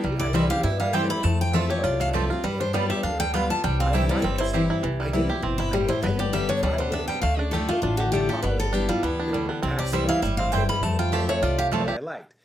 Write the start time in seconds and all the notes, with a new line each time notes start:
0.04 C2 C3 G3
0.19 E4 D5
0.33 E3 G3 C4 E4 C5 E5 G5
0.49 C4 E4 G4 F5
0.63 G2 E4 E5
0.80 G3 F5
0.93 E3 G3 C4 E4 G4 C5 G5
1.10 C4 E4 B5
1.23 F2 A3 A5
1.41 G5
1.53 F3 A3 C4 F4 C5 E5 A5
1.70 C4 F4 G4 C#5
1.84 C2 C3 F4 D5
2.00 A3 F5
2.13 F3 A3 C4 F4 G4 C5 A5
2.30 C4 F4
2.43 G2 G3 B4
2.60 D4 C5
2.73 G3 B3 F4 B4 D5 G5
2.90 G4 E5
3.03 D2 D3 D4 F5
3.20 G3 G5
3.33 G3 B3 F4 B4 F5 G5
3.50 G3 B3 F4 A5
3.64 C2 C3 G3 G5
3.80 C4 F5
3.93 E3 G3 C4 E4 C5 E5 G5
4.09 G3 D5
4.22 G1 G2 C4 E5
4.38 E4 C5
4.53 E3 G3 C4 E4 G4 C5 G5
4.70 E4
4.83 C2 C3 E3
5.00 G3
5.13 E3 G3 C4 E4
5.29 C4 E4 G4
5.42 G1 B2 C4
5.58 E4
5.73 A2 G3 G4
5.88 E4 C5
6.02 G1 G2 B3 B4
6.19 G4 D5
6.33 D3 G3 B3 G4 E5
6.49 D4 C#5
6.62 D2 B2 G3 D5
6.78 B3 C5
6.92 C3 D4 E5
7.08 G3 G5
7.22 D2 D3 A3 F5
7.38 D4 D5
7.51 D3 A3 D4 F4 G4 A4
7.69 A3 D4 F4
7.82 A1 A2 D4 F4
7.97 F#4 G4
8.12 D3 A3 D4 F4 G4
8.29 D4 F4 G4 A4
8.42 G1 G3 B3 B4
8.60 A4
8.73 G3 B3 D4 E4 G4
8.89 G3 B3 E4 F4
9.03 D2 E3 B3 E4
9.20 D4
9.33 D3 G3
9.49 B3
9.62 C2 C3 C4
9.79 G4 D5
9.92 E3 G3 C4 E4 C5 E5 G5
10.09 E4 F5
10.22 G1 A2 G3 E5
10.37 C4 F5
10.52 G2 C4 E4 C5 G5
10.69 G3 B5
10.81 F2 A3 A5
10.99 F4 G5
11.12 F3 A3 C4 F4 G4 C5 E5 A5
11.29 A3 C4 F4 C#5
11.42 C2 C3 F4 D5
11.58 G4 F5
11.71 F3 A3 C4 F4 C5 A5
11.88 C4 F4 G4